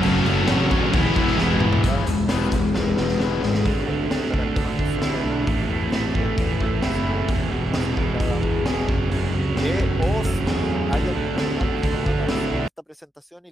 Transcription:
<<
  \new Staff \with { instrumentName = "Overdriven electric guitar" } { \clef bass \time 4/4 \key e \mixolydian \tempo 4 = 132 <fis a cis' fis'>8 <a cis' fis'>8 <fis a cis' fis'>8 <a cis' fis'>8 <e gis b e'>8 <gis b e'>8 <e gis b e'>4 | <e gis b>8 <e gis>8 <e gis b>8 <e gis>8 <e gis>8 <e gis>8 <e gis b>8 <e gis>8 | r1 | r1 |
r1 | r1 | r1 | }
  \new Staff \with { instrumentName = "Clean electric guitar" } { \clef bass \time 4/4 \key e \mixolydian r1 | e,8 b,8 e8 gis8 e8 b8 gis8 e8 | d8 a8 d8 a8 d8 a8 e'8 d'8 | a,8 e8 e8 a8 e8 a8 e'8 cis'8 |
e,8 b,8 e8 gis8 e8 gis8 gis'8 fis,8 | fis,8 cis8 fis8 a8 fis8 a8 gis'8 cis'8 | d8 a8 d8 a8 d8 a8 e'8 d'8 | }
  \new Staff \with { instrumentName = "Distorted electric guitar" } { \clef bass \time 4/4 \key e \mixolydian <fis a cis' fis'>8 <a cis' fis'>8 <fis a cis' fis'>8 <fis a cis' fis'>8 <e gis b e'>8 <e gis b e'>8 <e gis b e'>8 <gis b e'>8 | r1 | <d a d'>8 <d a d'>8 <d a d'>8 <d a d'>8 <d a d'>8 <d a d'>8 <d a d'>8 <d a d'>8 | <a, e a>8 <a, e a>8 <a, e a>8 <a, e a>8 <a, e a>8 <a, e a>8 <a, e a>8 <a, e a>8 |
<e, b, e>8 <e, b, e>8 <e, b, e>8 <e, b, e>8 <e, b, e>8 <e, b, e>8 <e, b, e>8 <fis, cis fis>8 | <fis, cis fis>8 <fis, cis fis>8 <fis, cis fis>8 <fis, cis fis>8 <fis, cis fis>8 <fis, cis fis>8 <fis, cis fis>8 <fis, cis fis>8 | <d a d'>8 <d a d'>8 <d a d'>8 <d a d'>8 <d a d'>8 <d a d'>8 <d a d'>8 <d a d'>8 | }
  \new Staff \with { instrumentName = "Distorted electric guitar" } { \clef bass \time 4/4 \key e \mixolydian <fis, cis fis>8 <fis, cis fis>8 <fis, cis fis>8 <fis, cis fis>8 <e, b, e>8 <e, b, e>8 <e, b, e>8 <e, b, e>8 | r1 | r1 | r1 |
r1 | r1 | r1 | }
  \new Staff \with { instrumentName = "Fingered electric bass" } { \clef bass \time 4/4 \key e \mixolydian fis,,8 fis,,8 a,,8 d,8 e,,8 e,,8 e,,8 a,,8 | e,,8 e,,8 e,,8 e,,8 e,,8 e,,8 e,,8 gis,,8 | d,8 d,8 d,8 d,8 d4 d,8 b,,8 | a,,8 e,8 a,,8 a,,8 e,8 a,,8 fis,,4 |
e,,8 e,,8 e,,8 e,,8 e,4 e,,8 fis,,8 | fis,,8 cis,8 fis,,8 fis,,8 cis,8 fis,,8 e,4 | d,8 d,8 d,8 d,8 d4 d,8 b,,8 | }
  \new DrumStaff \with { instrumentName = "Drums" } \drummode { \time 4/4 cymc8 cymc8 <cymc sn>8 <cymc bd>8 <cymc bd>8 <cymc bd>16 sn16 sn8 toml16 tomfh16 | <hh bd>8 hh8 <hh sn>8 <hh bd>8 sn8 sn16 sn16 sn8 sn16 sn16 | <hho bd>4 <hho sn>8 bd8 <hho bd>8 bd8 <hho sn>4 | <hho bd>4 <hho sn>8 bd8 <hho bd>8 bd8 <hho sn>4 |
<hho bd>4 <hho sn>8 bd8 <hho bd>8 bd8 <hho sn>8 bd8 | hho4 <hho sn>8 bd8 <hho bd>8 bd8 <hho sn>4 | <hho bd>4 <hho sn>8 bd8 <hho bd>8 bd8 <hho sn>4 | }
>>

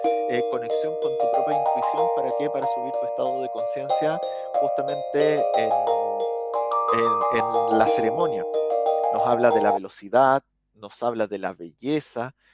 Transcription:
\new Staff \with { instrumentName = "Music box" } { \time 3/4 \key ees \major \tempo 4 = 92 << { <bes' f''>4 <bes' ees''>8. <d'' f''>16 <ees'' g''>16 <f'' aes''>16 <g'' bes''>16 <aes'' c'''>16 | <f'' bes''>4 <f'' bes''>4. r8 | <ees'' g''>4 <d'' f''>4 <c'' ees''>16 <d'' f''>16 <ees'' g''>16 <f'' aes''>16 | <f'' bes''>4 <aes'' c'''>16 <bes'' d'''>16 <c''' ees'''>16 <bes'' d'''>16 <aes'' c'''>16 <g'' bes''>16 <f'' aes''>16 <ees'' g''>16 |
<bes' f''>4 <bes' ees''>16 <d'' f''>16 <ees'' g''>16 <f'' aes''>16 <ees'' g''>8 <g'' bes''>16 <f'' aes''>16 | } \\ { ees'8 bes'4 bes'4 ees''8 | bes'8 d''4 d''8 f''8 d''8 | c''8 c''8 ees''8 c''8 aes'8 c''8 | bes'8 bes'8 d''8 bes'8 d''8 bes'8 |
ees'8 bes'4 bes'4 bes'8 | } >> }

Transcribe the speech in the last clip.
eh, conexión con tu propia intuición. ¿Para qué? Para subir tu estado de conciencia justamente en, en la ceremonia. Nos habla de la velocidad, nos habla de la belleza,